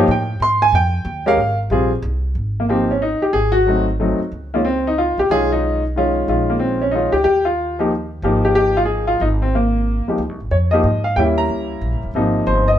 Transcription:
0.08 0.39 A2 medium
0.08 0.40 G5 medium
0.40 0.72 G#2 medium
0.40 0.61 C6 loud
0.62 0.73 G#5 loud
0.72 1.04 F2 medium
0.72 1.23 G5 loud
1.05 1.36 D#2 medium
1.26 1.37 G#3 medium
1.26 1.37 C#4 medium
1.26 1.37 G4 medium
1.26 1.38 A#4 medium
1.26 1.57 F5 loud
1.37 1.69 G#1 medium
1.70 2.02 A#1 medium
1.70 1.89 G3 medium
1.70 1.90 C4 medium
1.70 1.90 F4 medium
1.70 1.90 G#4 medium
2.02 2.35 C2 loud
2.35 3.17 G#1 medium
2.60 2.64 A#3 medium
2.69 2.87 F3 medium
2.69 2.87 A#3 medium
2.69 2.91 C4 medium
2.69 2.87 D#4 medium
2.69 2.88 G4 medium
2.91 3.02 C#4 medium
3.02 3.23 D#4 medium
3.21 3.34 G4 medium
3.21 muted upright bass stroke soft
3.33 4.15 G#1 medium
3.33 3.52 G#4 loud
3.52 3.83 F#4 loud
3.66 3.85 F#3 medium
3.66 3.85 A3 medium
3.66 3.85 C4 medium
3.66 3.86 D#4 medium
4.00 4.18 F#3 medium
4.00 4.18 A3 medium
4.00 4.18 C4 medium
4.00 4.18 D#4 medium
4.19 muted upright bass stroke soft
4.32 5.13 C#2 medium
4.54 4.64 D#3 medium
4.54 4.64 G#3 medium
4.54 4.59 A#3 medium
4.54 4.65 C#4 medium
4.54 4.65 F4 medium
4.65 4.87 C4 medium
4.87 4.97 D#4 medium
4.98 5.19 F4 medium
5.18 5.29 C2 medium
5.18 5.31 G4 medium
5.29 6.23 B1 medium
5.29 5.79 D#3 medium
5.29 5.79 G#3 medium
5.29 5.79 C#4 medium
5.29 5.79 F4 medium
5.29 5.49 G#4 loud
5.52 5.82 D#4 medium
5.96 6.26 D#3 medium
5.96 6.27 G#3 medium
5.96 6.27 C#4 medium
5.96 6.28 F4 medium
6.28 7.09 A#1 medium
6.28 6.77 D#3 medium
6.28 6.77 G#3 medium
6.28 6.77 C#4 medium
6.28 6.77 F4 medium
6.50 6.55 A#3 medium
6.59 6.82 C4 medium
6.82 6.93 C#4 medium
6.91 7.12 D#3 medium
6.91 7.12 G#3 medium
6.91 7.12 C#4 medium
6.91 7.11 D#4 medium
6.96 7.12 F4 medium
7.12 7.24 C#2 medium
7.12 7.23 G4 medium
7.24 8.19 D#2 medium
7.24 7.44 G4 loud
7.45 7.76 F4 medium
7.79 7.90 F3 medium
7.79 7.90 A#3 medium
7.79 7.90 D#4 medium
7.79 7.90 G4 medium
8.22 9.17 G#1 medium
8.22 9.14 F3 medium
8.22 9.14 A#3 medium
8.22 9.14 D#4 medium
8.22 8.43 G4 medium
8.45 8.54 G4 medium
8.55 8.76 G4 loud
8.77 8.82 F4 medium
8.85 9.08 G#4 medium
9.07 9.21 F4 medium
9.20 10.02 G#1 medium
9.20 9.26 D#4 medium
9.42 9.54 C4 medium
9.55 10.04 A#3 medium
10.06 10.18 C#2 soft
10.06 10.18 F3 soft
10.06 10.18 A#3 soft
10.06 10.19 D#4 soft
10.06 10.19 G4 medium
10.06 muted upright bass stroke soft
10.18 10.29 C#2 medium
10.29 10.40 C2 medium
10.40 10.50 G#1 medium
10.51 10.83 F2 medium
10.51 10.56 C#5 medium
10.71 10.83 F3 medium
10.71 10.83 A#3 medium
10.71 10.84 D#4 medium
10.71 10.84 G4 medium
10.71 11.05 D#5 medium
10.83 11.15 G#2 medium
11.04 11.16 F5 medium
11.16 11.48 D#2 medium
11.16 12.08 G3 medium
11.16 12.08 A#3 medium
11.16 12.08 C#4 medium
11.16 12.08 E4 medium
11.16 11.21 G5 medium
11.38 11.99 A#5 medium
11.49 11.81 C#2 medium
11.81 11.94 A#1 medium
11.92 12.02 G1 medium
12.03 12.13 D#1 medium
12.14 12.46 G#1 medium
12.14 12.63 C3 medium
12.14 12.64 F3 medium
12.14 12.64 A#3 medium
12.14 12.64 D#4 medium
12.47 12.78 G1 medium
12.47 12.66 C5 medium
12.68 12.78 D#5 medium

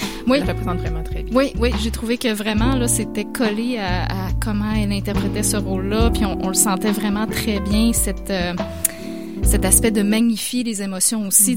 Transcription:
0.00 2.50 B3 medium
0.00 2.53 C4 medium
0.00 2.55 E4 medium
0.00 2.57 F#4 medium
0.00 2.59 G4 medium
0.00 0.46 A4 loud
0.00 snare loud
0.00 clap medium
0.00 closed hi-hat medium
0.27 muted upright bass stroke soft
0.44 0.82 A1 medium
0.44 0.69 F#4 medium
0.44 closed hi-hat medium
0.70 2.11 F#4 medium
0.86 kick loud
0.86 closed hi-hat medium
1.11 kick medium
1.32 closed hi-hat medium
1.54 1.93 C2 medium
1.54 closed hi-hat soft
1.72 snare loud
1.72 clap loud
1.72 closed hi-hat loud
2.16 closed hi-hat medium
2.51 5.07 A3 medium
2.55 2.95 A#1 medium
2.55 5.09 C4 medium
2.55 kick loud
2.55 closed hi-hat medium
2.60 5.11 D4 medium
2.65 5.14 F4 medium
3.02 closed hi-hat medium
3.45 snare loud
3.45 clap medium
3.45 closed hi-hat medium
3.88 4.64 A1 medium
3.88 kick medium
3.88 closed hi-hat medium
4.29 kick loud
4.29 closed hi-hat medium
4.71 5.10 A#1 medium
4.71 kick medium
4.75 closed hi-hat medium
5.00 closed hi-hat soft
5.11 5.91 A1 medium
5.11 5.98 G3 medium
5.11 6.00 A#3 medium
5.11 closed hi-hat loud
5.16 5.23 C4 medium
5.16 6.02 E4 medium
5.16 snare loud
5.16 clap loud
5.22 6.04 C#4 medium
5.59 closed hi-hat medium
5.94 6.05 E3 medium
5.99 6.38 D2 loud
5.99 8.96 F#3 medium
5.99 8.95 A3 medium
5.99 kick loud
5.99 closed hi-hat medium
6.03 8.98 C4 medium
6.08 9.00 E4 loud
6.44 closed hi-hat medium
6.87 snare loud
6.87 clap medium
6.87 closed hi-hat medium
7.12 muted upright bass stroke soft
7.28 7.67 D2 medium
7.28 7.54 A4 medium
7.28 closed hi-hat medium
7.56 7.73 C5 medium
7.71 8.54 D5 loud
7.71 kick loud
7.71 closed hi-hat medium
7.97 kick medium
8.17 closed hi-hat medium
8.40 8.78 E2 medium
8.40 closed hi-hat soft
8.58 9.23 E5 loud
8.58 snare loud
8.58 clap loud
8.58 closed hi-hat loud
8.98 9.42 F#3 soft
8.98 9.43 A3 soft
9.02 9.44 C4 soft
9.02 9.45 E4 medium
9.02 closed hi-hat medium
9.37 10.19 G3 medium
9.41 9.81 A1 loud
9.41 10.19 B3 medium
9.41 kick loud
9.41 closed hi-hat medium
9.46 10.19 C4 medium
9.51 10.19 E4 medium
9.87 closed hi-hat medium
10.11 closed hi-hat soft

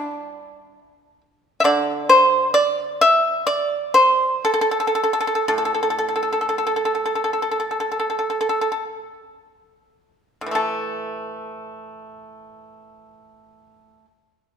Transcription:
0.00 0.78 G3 soft
0.00 1.21 D4 soft
1.60 4.44 D3 soft
1.60 1.65 E5 medium
1.65 2.06 D5 medium
2.09 2.52 C5 medium
2.54 2.98 D5 medium
3.01 3.45 E5 medium
3.47 3.91 D5 medium
3.94 4.41 C5 medium
4.45 4.52 A4 medium
4.54 4.60 A4 soft
4.61 4.69 A4 medium
4.71 4.78 A4 soft
4.80 4.86 A4 medium
4.87 4.94 A4 soft
4.95 5.02 A4 soft
5.04 5.11 A4 soft
5.13 5.19 A4 soft
5.21 5.26 A4 soft
5.27 5.34 A4 soft
5.35 5.43 A4 soft
5.48 9.07 A2 soft
5.48 5.57 A4 medium
5.58 5.64 A4 soft
5.65 5.73 A4 soft
5.74 5.82 A4 soft
5.83 5.89 A4 soft
5.90 5.97 A4 soft
5.99 6.07 A4 soft
6.09 6.14 A4 soft
6.16 6.21 A4 soft
6.23 6.31 A4 soft
6.33 6.40 A4 soft
6.41 6.48 A4 soft
6.49 6.57 A4 soft
6.58 6.65 A4 soft
6.67 6.75 A4 soft
6.76 6.84 A4 soft
6.85 6.94 A4 soft
6.95 7.04 A4 soft
7.06 7.14 A4 soft
7.15 7.23 A4 soft
7.24 7.32 A4 soft
7.33 7.41 A4 soft
7.42 7.50 A4 soft
7.51 7.59 A4 soft
7.60 7.69 A4 soft
7.71 7.79 A4 soft
7.80 7.89 A4 soft
7.92 7.98 A4 soft
8.00 8.09 A4 soft
8.10 8.18 A4 soft
8.19 8.29 A4 soft
8.30 8.39 A4 soft
8.41 8.48 A4 soft
8.49 8.60 A4 soft
8.61 8.71 A4 soft
8.72 8.83 A4 soft
10.41 13.95 A2 soft
10.46 14.00 E3 soft
10.51 14.05 A3 soft
10.51 14.05 A4 soft

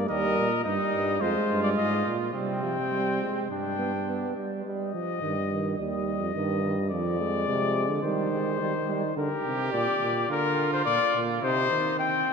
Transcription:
0.00 0.10 A#3 loud
0.09 0.40 D#2 medium
0.09 0.48 G3 medium
0.09 0.61 A#4 medium
0.09 0.64 D#5 loud
0.38 0.64 A#2 medium
0.64 0.78 G2 medium
0.64 1.22 G3 medium
0.64 1.22 D#4 medium
0.64 1.23 D#5 medium
0.93 1.21 G2 medium
1.20 1.35 F2 medium
1.20 2.06 G#3 medium
1.20 2.33 F4 medium
1.20 1.63 C5 loud
1.50 1.77 G2 medium
1.63 1.70 D5 medium
1.78 2.06 G#2 medium
1.78 2.14 D#5 medium
2.06 2.34 A#2 medium
2.34 3.20 C3 medium
2.34 2.62 G3 medium
2.34 3.48 C4 medium
2.34 3.47 G5 medium
2.63 2.76 F3 medium
2.93 3.23 G3 medium
3.21 3.49 G#3 medium
3.50 4.33 G2 medium
3.50 3.78 G3 medium
3.50 4.35 D4 medium
3.50 4.36 G5 medium
3.79 3.92 B3 medium
4.08 4.36 B3 medium
4.36 4.65 G3 medium
4.65 4.92 G3 medium
4.65 5.75 D#5 medium
4.94 5.21 F3 medium
5.22 5.75 G2 medium
5.22 5.35 D#3 medium
5.50 5.78 D#3 medium
5.78 6.22 D#2 medium
5.78 6.34 G3 medium
5.78 6.89 D#5 medium
6.21 6.35 F2 medium
6.35 6.93 G2 medium
6.35 6.63 D#3 medium
6.64 6.76 D#3 medium
6.90 7.47 F2 loud
6.90 7.19 F3 medium
6.90 8.01 D5 medium
7.20 8.03 G#3 medium
7.48 7.91 C3 medium
7.89 8.03 D3 medium
8.03 8.59 D#3 medium
8.03 8.32 G3 medium
8.03 9.14 C5 medium
8.32 8.60 G#3 medium
8.60 9.15 D#3 loud
8.60 8.73 G3 medium
8.89 9.01 G3 medium
9.16 9.29 D3 medium
9.16 10.25 G4 medium
9.16 9.72 A#4 medium
9.45 9.72 C3 medium
9.72 9.86 A#2 medium
9.72 10.28 D5 loud
10.02 10.28 A#2 medium
10.29 10.84 D3 medium
10.29 11.44 F4 medium
10.29 10.72 A#4 loud
10.73 10.85 C5 loud
10.86 10.99 A#2 medium
10.86 11.21 D5 loud
11.15 11.42 A#2 medium
11.43 11.70 C3 loud
11.43 11.98 D#4 medium
11.43 11.95 C5 loud
11.71 12.26 D#3 medium
11.99 12.32 C4 medium
11.99 12.32 G5 loud

